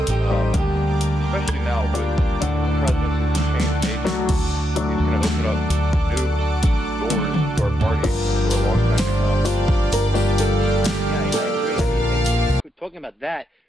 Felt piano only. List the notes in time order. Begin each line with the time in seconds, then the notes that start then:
Already playing: G3 C4 D#4 G4
0.30 G3 C4 D#4 G4
0.54 D3 G3 A#3 D4 G4
1.94 G3 A#3 D4 F4
2.41 A2 D3 A3 D4 F#5
4.04 F#3 A3 D4 F#4
4.76 F#3 A3 D4
8.03 G2 D3 F3 G3 A#3 D4 F4
9.44 F3 G3 A#3 D4 F4
10.14 F3 G3 A#3 D4 G4
11.78 A#2 F3 A#3 D4 F4